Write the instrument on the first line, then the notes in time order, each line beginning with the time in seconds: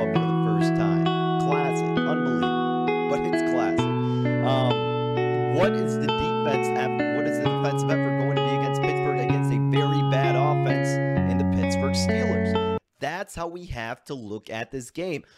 clean electric guitar
Already playing: F#2 E3 A3 C#4 F#4
0.16 E3 F#4
0.61 E4
1.06 F#4
1.52 G#4
1.97 B3
2.43 F#4
2.88 G#4
3.33 E4
3.78 B2 A4
4.26 D4
4.71 A4
5.17 F#4
5.63 A3
6.09 A4
6.54 F#4
6.99 D4
7.45 C#3 G#4
7.91 C#4
8.37 G#4
8.84 F#4
9.30 C#3
9.76 G#4
10.24 F4
10.70 C#4
11.17 F#2
11.63 C#4
12.09 A3
12.55 A4